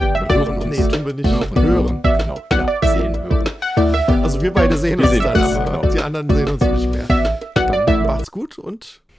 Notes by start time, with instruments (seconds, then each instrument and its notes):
Already playing: synth stab B3, downlifter
0.00 808-style bass G1, synth stab G4 D5, synth pluck G5
0.15 synth pluck E5
0.29 808-style bass F#1, synth stab A3 F#4 D5, synth pluck D5, kick, closed hi-hat, high bongo
0.46 high bongo
0.61 closed hi-hat, high bongo
0.78 808-style bass G1, synth stab A3 F#4 D5, kick
0.93 snare, closed hi-hat
1.10 closed hi-hat
1.24 808-style bass F#1, synth stab A3 F#4 D5, kick, closed hi-hat, low bongo
1.41 snare, high bongo
1.56 808-style bass B1, synth stab B3 F#4 D5, kick, closed hi-hat, high bongo
1.88 closed hi-hat
2.04 808-style bass A1, synth stab B3 F#4 D5, synth pluck E5, kick
2.19 snare, closed hi-hat
2.36 closed hi-hat, high bongo
2.51 808-style bass B1, synth stab B3 F#4 D5, synth pluck F#5, kick, snare, closed hi-hat, low bongo
2.68 synth pluck D5
2.82 808-style bass A1, synth stab A3 E4 D5, synth pluck E5, kick, closed hi-hat, high bongo
2.99 high bongo
3.14 closed hi-hat, high bongo
3.30 808-style bass A1, synth stab A3 E4 D5, kick
3.46 snare, closed hi-hat
3.62 synth pluck F#5, closed hi-hat
3.77 808-style bass D2, synth stab A3 E4 D5, closed hi-hat, low bongo
3.94 synth pluck E5, high bongo
4.08 808-style bass G1, synth stab B3 G4 D5, kick, closed hi-hat, high bongo
4.26 closed hi-hat
4.40 closed hi-hat
4.57 808-style bass G1, synth stab B3 G4 D5, synth pluck C#5, kick
4.72 snare, closed hi-hat
4.89 closed hi-hat, high bongo
5.03 808-style bass G1, synth stab B3 G4 D5, synth pluck D5, kick, closed hi-hat, low bongo
5.20 synth pluck E5
5.35 808-style bass F#1, synth stab A3 F#4 D5, synth pluck F#5, kick, closed hi-hat, high bongo
5.52 closed hi-hat, high bongo
5.66 closed hi-hat, high bongo
5.83 808-style bass G1, synth stab A3 F#4 D5, kick
5.99 snare, closed hi-hat
6.15 closed hi-hat
6.29 808-style bass F#1, synth stab A3 F#4 D5, kick, closed hi-hat, low bongo
6.47 snare, high bongo
6.61 808-style bass B1, synth stab B3 F#4 D5, kick, closed hi-hat, high bongo
6.93 closed hi-hat
7.09 808-style bass A1, synth stab B3 F#4 D5, synth pluck E5, kick
7.25 snare, closed hi-hat
7.41 closed hi-hat, high bongo
7.56 808-style bass B1, synth stab B3 F#4 D5, synth pluck F#5, kick, snare, closed hi-hat, low bongo
7.73 synth pluck D5
7.87 808-style bass A1, synth stab A3 E4 D5, synth pluck E5, kick, closed hi-hat, high bongo
8.05 high bongo
8.19 closed hi-hat, high bongo